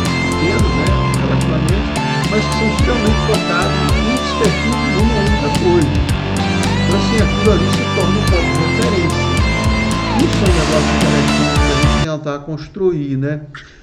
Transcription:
Already playing: F2 C3 F3 A3 C4 F4
0.04 F1 F2 C3 F3 C4, snare, closed hi-hat
0.08 C5
0.32 F1 C3 F3 A4, closed hi-hat
0.59 F1 F2 C3 F3 C4, kick, closed hi-hat
0.86 C2 C3 F3 D4, kick, closed hi-hat
1.14 C2 F2 C3 F3, closed hi-hat
1.41 C3 F3 D4, closed hi-hat
1.69 D2 D3 F3 A3 D4 F4, kick, closed hi-hat
1.96 C3 A3 C4 D4 A4, closed hi-hat
2.22 D2 D3 A3 C4 D4 C5, snare, closed hi-hat
2.39 snare
2.51 A3 D4 A4, closed hi-hat
2.76 D2 D3 C4 D5, kick, closed hi-hat
2.80 A3 D4
3.05 D2 A3 D4, kick, closed hi-hat
3.33 D3 F3 A3 D4 E5, snare, closed hi-hat
3.60 D2 A3 D4, closed hi-hat
3.89 D2 D3 F3 A3 D4 D5, kick, closed hi-hat
4.16 A3 C4 D4, closed hi-hat
4.33 C5
4.43 D2 D3 A3 C4 D4 C5, snare, closed hi-hat
4.71 D2 A3 D4 A4, closed hi-hat
4.98 D2 D3 A3 C4 D4 A4, kick, closed hi-hat
5.26 A1 A3 D4, kick, closed hi-hat
5.52 F1 D3 F3 A3 D4, snare, closed hi-hat
5.80 A3 D4, closed hi-hat
5.95 kick
6.08 G1 G2 D3 F3 G3 B3 G4, kick, closed hi-hat
6.36 F2 D3 G3 B3 G4, closed hi-hat
6.63 G1 G2 D3 G3 B3 B4, snare, closed hi-hat
6.90 D3 G3 G4, closed hi-hat
7.18 G1 G2 D3 G3 B3 D5, kick, closed hi-hat
7.45 G1 D3 G3 D4, kick, closed hi-hat
7.72 G2 D3 F3 G3 D5, snare, closed hi-hat
8.00 G1 D3 G3 D4, closed hi-hat
8.28 F1 F2 C3 F3 A3 C4 F4 C5, kick, closed hi-hat
8.55 C3 F3 C4, closed hi-hat
8.82 F1 F2 C3 F3 C4, snare, closed hi-hat
8.97 snare
9.10 F1 C3 F3 A4 D5, closed hi-hat
9.37 A1 A2 E3 G3 A3 C4 E4 C5, kick, closed hi-hat
9.64 E1 E3 A3 E4, kick, closed hi-hat
9.91 A1 A2 E3 G3 A3, snare, closed hi-hat
10.19 E3 A3 E4, snare, closed hi-hat
10.33 snare
10.46 D2 D3 F3 A3 D4 F4, kick, crash
10.72 D2 A3, crash
10.86 A3 D4 F4
11.00 D2 D3 F3 A3 D4 F4, snare, crash
11.28 D2 D3 A3 D4 F4 E5, crash
11.42 muted overdriven electric guitar stroke, muted distorted electric guitar stroke
11.56 D2 A4 D5, kick, crash
11.69 A3 D4
11.83 D2 D3 A3 D4 F4, kick, crash
11.97 muted overdriven electric guitar stroke, muted distorted electric guitar stroke

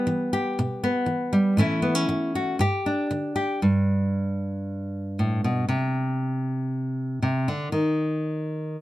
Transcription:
Already playing: G3 B3 G4
0.07 E3
0.33 G4
0.59 B2
0.84 B3
1.06 E3
1.33 G3
1.57 A2 E3 A3 C#4 E4
1.82 B3
1.95 C#4
2.09 E3
2.35 F#4
2.59 G2 G4
2.86 D4
3.11 D3
3.36 G4
3.62 G2
5.19 A2
5.44 B2
5.69 C3
7.22 C3
7.48 D3
7.72 D#3

